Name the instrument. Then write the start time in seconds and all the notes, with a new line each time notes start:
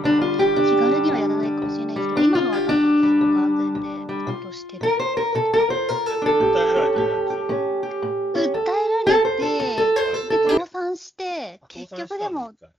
steel-string acoustic guitar
0.04 D2 D3 G3 D4
0.21 F4
0.39 G4
0.56 D2 D4
0.91 G3
1.09 D2
1.43 G3
1.62 D2
1.96 G3
2.16 D2 D4
2.35 F4
2.52 G4
2.69 D2 D4
3.03 G3
3.21 D2
3.75 D2
4.09 G3
4.27 A#2 F4
4.81 A#2 A#4
5.00 C5
5.17 A#4
5.35 A#2 A4
5.54 A#4
5.69 F4 C5
5.89 A#2 A#4
6.06 A4
6.22 D4
6.26 A4
6.40 A2 G4
6.76 C#4
6.96 A2 G4
7.30 G4
7.49 A2 C#4
7.83 G4
8.02 A2
8.35 C#4
8.54 D2 A4
9.06 D2 A4
9.25 C5
9.41 F4 A4
9.60 D2 A4
9.78 A4
9.96 C5
10.13 D2 A4
10.30 A4
10.46 D4 G4